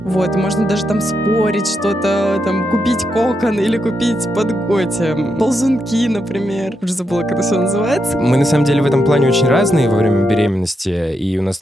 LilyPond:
<<
  \new Staff \with { instrumentName = "Trumpet" } { \time 4/4 \key bes \major \tempo 4 = 68 g'4 ees''4 d''8 c''4 a'8 | bes'2.~ bes'8 r8 | g''8 f''4. f''4 g''8 f''8 | }
  \new Staff \with { instrumentName = "Flugelhorn" } { \time 4/4 \key bes \major ees'4 ees'4 d'4 ees'4 | d'2.~ d'8 r8 | d''4 bes'4 bes'8 c''8 d''4 | }
  \new Staff \with { instrumentName = "French horn" } { \time 4/4 \key bes \major bes4 bes4 bes4 a4 | bes2.~ bes8 r8 | bes4 d'4 g'4 f'4 | }
  \new Staff \with { instrumentName = "Trombone" } { \clef bass \time 4/4 \key bes \major g4 g4 f4 f4 | f2.~ f8 r8 | d'2 bes4 bes4 | }
  \new Staff \with { instrumentName = "Tuba" } { \clef bass \time 4/4 \key bes \major ees,4. r8 f,2 | bes,,2.~ bes,,8 r8 | bes,,1 | }
>>